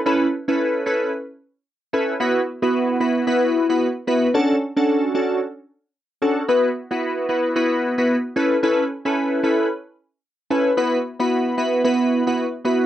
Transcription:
X:1
M:4/4
L:1/16
Q:"Swing 16ths" 1/4=112
K:A
V:1 name="Synth keys"
[CEAB] z2 [CEAB]3 [CEAB]2 z6 [CEAB] z | [B,EFB] z2 [B,EFB]3 [B,EFB]2 [B,EFB]3 [B,EFB] z2 [B,EFB] z | [CDFA] z2 [CDFA]3 [CDFA]2 z6 [CDFA] z | [B,EFB] z2 [B,EFB]3 [B,EFB]2 [B,EFB]3 [B,EFB] z2 [CEAB] z |
[CEAB] z2 [CEAB]3 [CEAB]2 z6 [CEAB] z | [B,EFB] z2 [B,EFB]3 [B,EFB]2 [B,EFB]3 [B,EFB] z2 [B,EFB] z |]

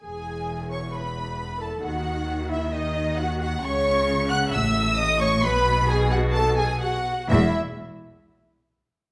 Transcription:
X:1
M:4/4
L:1/8
Q:1/4=132
K:E
V:1 name="Violin section"
g3 c' b3 a | f3 e d2 f f | c'3 f' e'2 d' c' | b2 g f a g f2 |
e z6 z |]
V:2 name="Violin section"
g3 c' b3 a | f3 e d2 f f | c'3 f' e'2 d' c' | b2 g f a g f2 |
e z6 z |]
V:3 name="Viola section"
G3 c B3 A | F3 E D2 F F | c3 f e2 d c | B2 G F A G F2 |
E z6 z |]
V:4 name="Cello section" clef=bass
E,,8 | D,8 | C,4 A,,4 | B,,6- B,, z |
E,, z6 z |]
V:5 name="Double bass section" clef=bass
E,,,8 | D,,8 | C,,4 A,,,4 | B,,,6- B,,, z |
E,,, z6 z |]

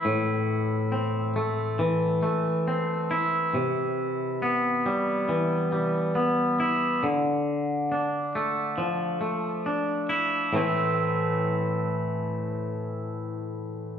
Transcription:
X:1
M:4/4
L:1/8
Q:1/4=68
K:Am
V:1 name="Clean electric guitar"
[A,,E,A,CE]2 C A, E, A, C E | C,2 B, G, E, G, B, E | D,2 D A, F, A, D E | [A,,E,A,CE]8 |]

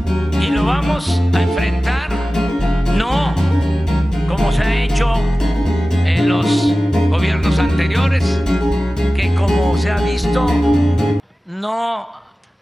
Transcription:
X:1
M:4/4
L:1/8
Q:"Swing" 1/4=236
K:Bbm
V:1 name="Steel-string acoustic guitar"
[E,G,DEB] z [E,G,DEB] [DEB] [E,G,DEB] z [E,G,DEB] z | [F,CF=A] z [F,CFA] [CFA] [F,CFA] z [F,CFA] z | [F,A,DFB] z [F,A,DFB] [DFB] [F,A,DFB] z [F,A,DFB] z | [K:Ebm] [E,G,DEB] z [E,G,DEB] [DEB] [E,G,DEB] z [E,G,DEB] z |
[E,A,EFB] z [E,A,EFB] [EFB] [E,A,EFB] z [E,A,EFB] z | [F,CEA] z [F,CEA] [CEA] [F,CEA] z [F,CEA] z | [F,A,=DFB] z [F,A,DFB] [DFB] [F,A,DFB] z [F,A,DFB] z | [E,G,DEB] z [E,G,DEB] [DEB] [E,G,DEB] z [E,G,DEB] z |
[D,G,DEA] z [D,G,DEA] [DEA] [D,G,DEA] z [D,G,DEA] z | [F,CEA] z [F,CEA] [CEA] [F,CEA] z [F,CEA] z | [=D,F,B,=DA] z [D,F,B,DA] [B,DA] [D,F,B,DA] z [D,F,B,DA] z |]
V:2 name="Sub bass" clef=bass
E,,4 B,,,4 | F,,4 C,,4 | B,,,4 F,,,4 | [K:Ebm] B,,,2 F,,2 E,,2 D,,2 |
B,,,2 F,,,2 A,,,2 G,,,2 | F,,,2 A,,,2 E,,2 F,,2 | B,,2 =A,,2 _A,,2 F,,2 | E,,2 D,,2 E,,2 F,,2 |
E,,2 B,,,2 C,,2 D,,2 | F,,2 D,,2 E,,2 C,,2 | B,,,2 =D,,2 F,,2 A,,2 |]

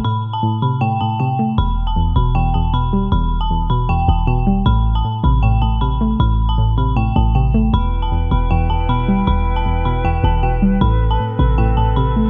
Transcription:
X:1
M:4/4
L:1/16
Q:1/4=156
K:Em
V:1 name="Synth bell"
b3 a z2 b2 g2 a2 g4 | b3 a z2 b2 g2 a2 b4 | b3 a z2 b2 g2 a2 g4 | b3 a z2 b2 g2 a2 b4 |
b3 a z2 b2 g2 a2 g4 | b3 a z2 b2 g2 a2 b4 | b3 a z2 b2 g2 a2 g4 | b3 a z2 b2 g2 a2 b4 |]
V:2 name="Flute section"
z16 | z16 | z16 | z16 |
z16 | [EBg]16- | [EBg]16 | [CA]16 |]
V:3 name="Synth pluck" clef=bass
[A,,C,A,]4 A,,2 C,2 A,,2 A,,2 C,2 A,2 | E,,4 E,,2 B,,2 E,,2 E,,2 B,,2 G,2 | E,,4 E,,2 B,,2 E,,2 E,,2 B,,2 G,2 | A,,4 A,,2 C,2 A,,2 A,,2 C,2 A,2 |
A,,4 A,,2 C,2 A,,2 A,,2 C,2 A,2 | E,,4 E,,2 B,,2 E,,2 E,,2 B,,2 G,2 | E,,4 E,,2 B,,2 E,,2 E,,2 B,,2 G,2 | A,,4 A,,2 C,2 A,,2 A,,2 C,2 A,2 |]
V:4 name="808-style bass" clef=bass
z16 | E,,,6 E,,,8- E,,,2 | E,,,8- E,,,2 E,,,6 | A,,,4 z2 A,,,8- A,,,2 |
A,,,8- A,,,2 A,,,6 | E,,,6 E,,,8- E,,,2 | E,,,8- E,,,2 E,,,6 | A,,,4 z2 A,,,8- A,,,2 |]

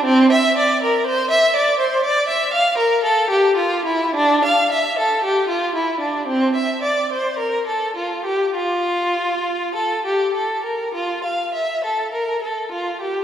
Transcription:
X:1
M:4/4
L:1/16
Q:1/4=54
K:F
V:1 name="Violin"
C e d B c e d c d e f B A G F E | D f e A G F E D C e d c B A F G | F4 A G A B F f e A B A F G |]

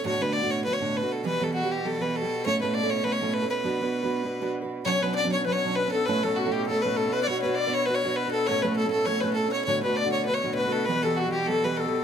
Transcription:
X:1
M:4/4
L:1/16
Q:"Swing" 1/4=199
K:Bm
V:1 name="Fiddle"
c2 B2 d2 c2 B c3 B2 A2 | B2 A2 F2 G2 A2 B2 A4 | c2 B2 d2 c2 B c3 B2 B2- | B12 z4 |
c2 B2 d2 c2 B c3 B2 A2 | B2 A2 F2 G2 A2 B2 A2 B3/2 d/2 | c2 B2 d2 c2 B c3 B2 A2 | c2 B2 A2 A2 c2 B2 A2 c2 |
c2 B2 d2 c2 B c3 B2 A2 | B2 A2 F2 G2 A2 B2 A4 |]
V:2 name="Flute"
z16 | z16 | z16 | z16 |
c2 B2 d2 c2 B c3 B2 A2 | B2 A2 F2 G2 A2 B2 A2 B2 | c4 d2 c2 B c3 B2 A2 | c2 B2 A2 A2 c2 B2 A2 c2 |
c2 B2 d4 B c3 B4 | B2 A2 F2 z2 A2 B2 A4 |]
V:3 name="Steel-string acoustic guitar"
[D,,A,,D,A,DF]2 [D,,A,,D,A,DF]3 [D,,A,,D,A,DF]3 [D,A,DF]2 [D,,A,,D,A,DF]3 [D,A,DF]3 | [E,G,B,G]2 [E,G,B,G]3 [E,G,B,G]3 [E,G,B,G]2 [E,G,B,G]3 [G,B,G]3 | [A,,A,CEA]2 [A,,A,CEA]3 [A,,A,CEA]3 [A,CEA]2 [A,,A,CEA]3 [CEA]3 | [B,DFB]2 [B,DFB]3 [B,DFB]3 [B,DFB]2 [B,DFB]3 [DFB]3 |
[B,,F,B,CD]2 [B,,F,B,CD]3 [B,,F,B,CD]3 [F,B,CD]2 [B,,F,B,CD]3 [B,CD]3 | [A,,A,CEA]2 [A,,A,CEA]3 [A,,A,CEA]3 [A,CEA]2 [A,,A,CEA]3 [CEA]3 | [B,DFB]2 [B,DFB]3 [B,DFB]3 [B,DFB]2 [B,DFB]3 [DF]3 | [A,,A,CEA]2 [A,,A,CEA]3 [A,,A,CEA]3 [A,CEA]2 [A,,A,CEA]3 [CEA]3 |
[D,,A,,D,A,DF]2 [D,,A,,D,A,DF]3 [D,,A,,D,A,DF]3 [D,A,DF]2 [D,,A,,D,A,DF]3 [D,A,DF]3 | [E,G,B,G]2 [E,G,B,G]3 [E,G,B,G]3 [E,G,B,G]2 [E,G,B,G]3 [G,B,G]3 |]
V:4 name="Cello" clef=bass
B,,16- | B,,16- | B,,16- | B,,16 |
B,,16- | B,,16- | B,,16- | B,,16 |
B,,16- | B,,16 |]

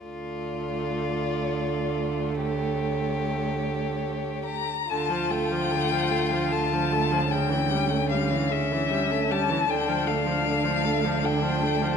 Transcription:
X:1
M:3/4
L:1/16
Q:1/4=75
K:Dm
V:1 name="Violin"
d12 | ^c8- c2 b2 | a2 g6 a4 | g4 f2 e4 a2 |
g2 f6 g4 |]
V:2 name="Violin"
F12 | G8- G3 z | F12 | ^C12 |
D12 |]
V:3 name="Viola" clef=bass
A,12- | A,8- A,3 z | D, F, A, F, D, F, A, F, D, F, A, F, | ^C, E, G, A, G, E, C, E, G, A, G, E, |
D, F, A, F, D, F, A, F, D, F, A, F, |]
V:4 name="Cello" clef=bass
D,,12- | D,,8- D,,3 z | D,,12- | D,,12 |
D,,12 |]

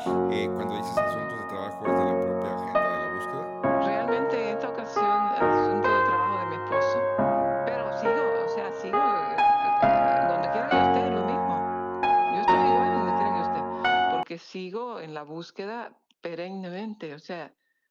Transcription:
X:1
M:4/4
L:1/8
Q:1/4=68
K:F#
V:1 name="Grand piano"
f2 d2 c2 d2 | c A2 G A ^B2 c- | c2 A2 G g e2 | f3 g a3 f |]
V:2 name="Grand piano"
[F,,A,CF]4 [F,,A,CF]4 | [C,,G,CE]4 [G,,G,DF]4 | [C,,G,CE]6 [C,,G,CE]2 | [F,,A,CF]4 [F,,A,CF]4 |]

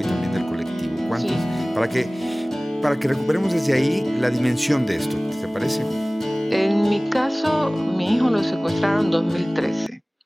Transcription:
X:1
M:4/4
L:1/8
Q:1/4=97
K:Dlyd
V:1 name="Steel-string acoustic guitar"
[E,,B,,F,G,B,E] [F,G,B,E] [F,G,B,E] [F,G,B,E] [E,,B,,F,G,B,E] [F,G,B,E] [F,G,B,E] [F,G,B,E] | [D,A,DE] [A,DE] [D,A,DE] [A,DE] [D,A,DE] [A,DE] [D,A,DE] [A,DE] | [D,A,DE] [A,DE] [D,A,DE] [A,DE] [D,A,DE] [A,DE] [D,A,DE] [A,CE] | [A,,E,A,CE] [A,CE] [E,A,CE] [A,CE] [A,,E,A,CE] [A,CE] [E,A,CE] [A,CE] |]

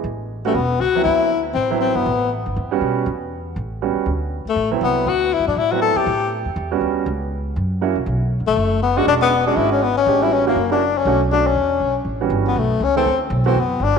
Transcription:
X:1
M:4/4
L:1/8
Q:"Swing" 1/4=240
K:Amix
V:1 name="Tenor saxophone"
z3 A, B,2 F2 | E3 z =C2 C B,- | B,2 z6 | z8 |
z3 A,2 z B,2 | F2 E D E F A G- | G2 z6 | z8 |
z3 A,3 B, F | D B,2 D E C B, C- | C E C _B,2 D2 C- | C z D C4 z |
z3 B, A,2 C =C- | =C z2 C B,2 D z |]
V:2 name="Grand piano"
z3 [G,B,CF] z3 [F,B,=CE]- | [F,B,=CE]2 z3 [F,B,CE]3 | z4 z [G,B,CF]3 | z6 [G,B,CF]2 |
z4 z [F,B,=CE]3 | z4 z [F,B,=CE]3 | z4 z [G,B,CF]3 | z6 [^A,CEF] z |
z6 z [^G,CDF]- | [^G,CDF]2 z [G,CDF]3 z2 | [^G,=CD=G] [=G,B,^CF]2 [_B,CEF] z [^A,CEF] z2 | [A,CDF] z [A,CDF] z4 z |
z [E,G,B,CF]3 z3 [E,A,B,=CA] | z3 [E,A,B,=CF] z4 |]
V:3 name="Upright bass" clef=bass
A,,,4 E,,,2 C,,2 | D,,4 A,,,3 G,,, | A,,,3 G,,, E,,2 B,,2 | E,,4 A,,,3 z |
D,,3 z A,,,2 =C,,2 | D,,2- (3D,, F,, A,, A,,3 z | A,,3 E,, E,,2 D,,2 | C,,4 F,,3 =C,, |
B,,,2- (3B,,, D,, _B,,, F,,,4 | E,,,4 ^G,,,4 | A,,,4 F,,,4 | B,,,4 E,,2 B,,,2 |
A,,,2 G,,,2 B,,,2 C,,2 | D,,2 B,,,2 F,,,2 G,,,2 |]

